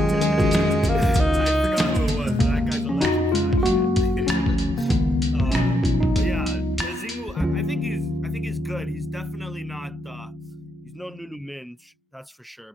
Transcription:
Already playing: D#2 D#3 F#3 G#3 C#4 F4
0.09 high conga, maracas
0.20 D#3 F#3 C#4 G#4, closed hi-hat, maracas
0.37 D#3 C#4 F4 F#4, kick, maracas
0.42 snare
0.51 F2, snare, closed hi-hat, maracas
0.71 maracas
0.84 kick, closed hi-hat, low conga, maracas
0.89 A#3
1.01 kick, maracas
1.14 C#2, kick, closed hi-hat, maracas
1.20 D#4
1.34 maracas
1.46 closed hi-hat, maracas
1.64 muted upright bass stroke, high conga, maracas
1.77 D#2 C#3 A#3, snare, closed hi-hat, maracas
1.95 kick, maracas
2.08 E2, closed hi-hat, low conga, maracas
2.27 B2 G#3, maracas
2.39 D#2 C#3 A#3, kick, closed hi-hat
2.72 closed hi-hat
2.89 F3 C#4
3.01 F2 D#4 F#4, closed hi-hat
3.05 cross-stick
3.32 C#3 G#3 C#4 F4, closed hi-hat
3.53 kick
3.57 F4
3.63 F#2 A#3 F#4, closed hi-hat
3.96 kick, closed hi-hat
4.27 D2 F3 C#4, cross-stick, closed hi-hat
4.46 kick
4.58 closed hi-hat
4.78 C#3 A#3, muted upright bass stroke
4.89 C#2 D#3 B3, kick, closed hi-hat
5.22 closed hi-hat
5.40 kick
5.45 C4
5.51 B1 F3 C#4, closed hi-hat
5.55 cross-stick
5.83 B3 D#4 F4, kick, closed hi-hat
6.00 F#3 D#4, kick
6.16 C#2, kick, closed hi-hat
6.46 closed hi-hat
6.78 E2, cross-stick, closed hi-hat
7.09 closed hi-hat
7.28 muted upright bass stroke
7.36 D#2 D#3 F#3
7.41 C#4 F4

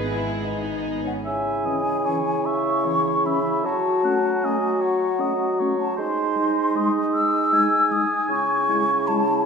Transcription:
Already playing: G#1 G#3 B3 G#4 B4
0.05 E4
0.45 D#4
1.06 C#4 F#5
1.25 C#3 E4 E5 G#5
1.65 E3 C#4 D#5
2.06 E3 C#4 C#5
2.45 E5 C#6
2.85 E3 C#4 C#5
3.24 E3 C#4 E5 B5
3.64 F#3 F#4 C#5 A5
4.04 A3 C#4 F#5
4.43 A3 C#4 D#5 G#5
4.81 C#5 F#5
5.19 A3 C#4 D#5
5.60 A3 C#4 C#5
5.80 A5
5.97 G#3 D#4 C5 C6
6.36 G#3 D#4
6.75 G#3 D#4 D#5
7.13 E6
7.51 G#3 D#4 G#5
7.91 G#3 D#4 D#6
8.29 C#3 E4 C#6
8.69 G#3 E4
9.08 G#3 E4 A5

